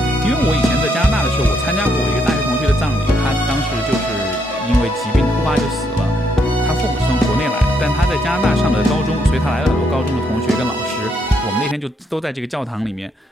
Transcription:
Already playing: fingered electric bass B1, felt piano D#3 B3 F#4 B4, violin section F#5 D#6 F#6
0.22 ride
0.42 fingered electric bass B1, violin section E5 E6
0.63 snare, ride
1.04 fingered electric bass C#2, kick, ride
1.25 violin section C#5 C#6
1.45 violin section D#5 D#6, kick, ride
1.85 fingered electric bass B1, felt piano B3 D#4 F#4 A4, ride
2.27 violin section D#5 D#6, snare, ride
2.68 fingered electric bass G#1, kick, ride
3.08 fingered electric bass A1, felt piano C#4 E4 A4 C#5, violin section F#5 C#6 F#6, kick, ride
3.51 ride
3.72 violin section E5 E6
3.92 violin section A5, snare, ride
4.33 ride
4.54 violin section C#5 C#6
4.74 violin section B4 B5, kick, ride
5.14 fingered electric bass A1, felt piano C#4 E4 A4 E5, violin section B4 B5, kick, ride
5.56 snare, ride
5.97 fingered electric bass A1, ride
6.37 fingered electric bass B1, felt piano B3 D4 F#4 B4, violin section F#5 B5 F#6, kick, ride
6.43 felt piano D#4
6.80 ride
7.00 fingered electric bass B1, violin section E5 E6
7.21 violin section D#5 D#6, snare, ride
7.61 fingered electric bass C#2, kick, ride
8.02 violin section D#5 D#6, kick, ride
8.43 fingered electric bass B1, felt piano G#3 B3 D#4 F#4, ride
8.83 violin section A5, snare, ride
9.25 fingered electric bass D#2, violin section B5, kick, ride
9.65 fingered electric bass E2, felt piano B2 B3 E4 G4 B4, violin section B5, kick, ride
9.73 felt piano G#4
10.07 ride
10.49 violin section E5 E6, snare, ride
10.90 ride
11.11 violin section F#5 F#6
11.31 violin section G#4 G#5, kick, ride

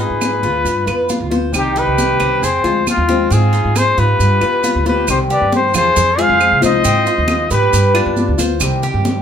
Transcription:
Already playing: nylon-string guitar G#3 C4 F4
0.00 cuban tres D#4, flute G#4, trumpet B4, high conga
0.10 upright bass G#2
0.21 high conga, claves, maracas
0.43 upright bass D2, cuban tres F4, high conga, maracas
0.65 upright bass G2, muted nylon-string guitar stroke, high conga, maracas
0.86 upright bass F2, nylon-string guitar B3 F4, cuban tres B4, high conga, claves, maracas
1.08 nylon-string guitar G3 B3 F4, cuban tres F4, high conga, maracas
1.20 upright bass D2
1.31 nylon-string guitar B3 F4, cuban tres C5, high conga, maracas
1.52 upright bass C2, nylon-string guitar C3 D#3 G3 C4 G4, flute D#4, high conga, claves, maracas
1.56 trumpet G4
1.76 cuban tres D#4, flute G4, trumpet B4, high conga, maracas
1.87 upright bass C2
1.98 high conga, maracas
2.20 upright bass C2, cuban tres C4, high conga, claves, maracas
2.42 upright bass F2, flute G#4, trumpet C5, muted nylon-string guitar stroke, high conga, maracas
2.64 upright bass D2, nylon-string guitar F3 G#3 C4 F4, cuban tres F4, high conga, maracas
2.86 nylon-string guitar F3 G#3 C4 F4, flute C4, trumpet F4, high conga, claves, maracas
2.97 upright bass D#2
3.09 nylon-string guitar F3 G#3 C4 F4, cuban tres C4, high conga, maracas
3.31 upright bass G#2, nylon-string guitar G#3 C4 F4, cuban tres C4, flute F4, trumpet G#4, high conga, maracas
3.53 cuban tres D#4, high conga, maracas
3.65 upright bass G#2
3.76 flute G#4, trumpet C5, high conga, claves, maracas
3.98 upright bass G#2, cuban tres F4, flute G4, trumpet B4, high conga, maracas
4.19 upright bass G2, muted nylon-string guitar stroke, high conga, maracas
4.41 upright bass F2, nylon-string guitar B3 F4, cuban tres B4, high conga, claves, maracas
4.63 nylon-string guitar G3 B3 F4, cuban tres F4, high conga, maracas
4.75 upright bass D2
4.86 nylon-string guitar B3 F4, flute G4, trumpet B4, cuban tres C5, high conga, maracas
5.07 upright bass C2, nylon-string guitar C3 D#3 G3 C4 G4, flute G4, trumpet C5, high conga, claves, maracas
5.30 cuban tres G4, flute B4, trumpet D5, high conga, maracas
5.41 upright bass G2
5.52 flute G4, trumpet C5, high conga, maracas
5.74 upright bass E2, cuban tres F4, flute G#4, trumpet C5, high conga, low conga, claves, maracas
5.96 upright bass F2, cuban tres C5, muted nylon-string guitar stroke, high conga, low conga, maracas
6.18 nylon-string guitar F3 G#3 C4 F4, cuban tres G#4, flute C5, trumpet F5, high conga, maracas
6.29 upright bass F2
6.40 nylon-string guitar F3 G#3 C4 F4, high conga, claves, maracas
6.51 upright bass C2
6.61 upright bass C2, nylon-string guitar F3 G#3 C4 F4, cuban tres D#4, flute C5, trumpet D#5, high conga, maracas
6.83 upright bass G#2, nylon-string guitar G#3 C4 F4, cuban tres C4, high conga, maracas
7.06 cuban tres F4, high conga, maracas
7.18 upright bass D#2
7.28 high conga, claves, maracas
7.50 upright bass G#2, flute G4, cuban tres B4, trumpet B4, high conga, maracas
7.72 upright bass G2, muted nylon-string guitar stroke, high conga, maracas
7.94 nylon-string guitar B3 F4, cuban tres D4, high conga, claves, maracas
8.06 upright bass G2
8.16 nylon-string guitar G3 B3 F4, high conga, maracas
8.28 upright bass D2
8.38 upright bass D2, nylon-string guitar B3 F4, cuban tres C5, high conga, maracas
8.59 upright bass C2, nylon-string guitar C3 D#3 G3 C4 G4, high conga, claves, maracas
8.83 cuban tres G4, high conga, maracas
8.94 upright bass G2
9.05 high conga, maracas

